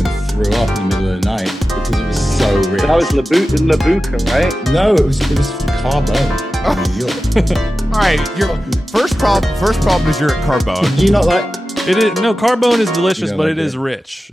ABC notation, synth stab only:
X:1
M:4/4
L:1/16
Q:"Swing 16ths" 1/4=128
K:Dphr
V:1 name="Synth stab"
[FGABf] z4 [FGABg]2 [FGABd] z6 [FG_Ace] z | [FG_Ace]4- [FGAce] [FGAce]2 [FGAce]2 [FGAce] z6 | [FG_Acf] z4 [FGAcg]2 [FGAce] z4 z [=EF=Acd]3 | [=EFAcd]4- [EFAcd] [EFAcd]2 [EFAcd]2 [EFAcd] z6 |
[=EFAc=e] z4 [EFAcf]2 [EFAcd] z6 [EFAcd] z | [F_GB_de]4- [FGBde] [FGBde]2 [FGBde]2 [FGBde] z6 | [F_GB_df] z4 [FGBd_g]2 [FGBde] z4 z [FGBde]3 |]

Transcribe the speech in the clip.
and threw up in the middle of the night because it was so rich. That was Labu- Labuca, right? no, it was it was Carbone in New York. All right. Your first problem. First problem is you're at Carbone. Do you not like? It is no carbone is delicious, You don't but like it is rich.